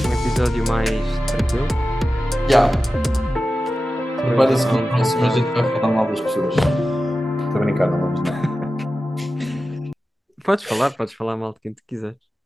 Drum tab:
CC |x---------------|----------------|----------------|----------------|
HH |x--xx-x-x---x-x-|x-----x-x--x-xx-|----------------|----------------|
CP |--------x-------|--------x-------|----------------|----------------|
BD |o--o---------o--|o--o------o--o--|----------------|----------------|

CC |----------------|----------------|
HH |----------------|----------------|
CP |----------------|----------------|
BD |----------------|----------------|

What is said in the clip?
Um episódio mais tranquilo. Yeah. Depois Preparem-se que no próximo a gente vai falar mal das pessoas. Estou a brincar, não vamos não. Podes falar, podes falar mal de quem tu quiseres.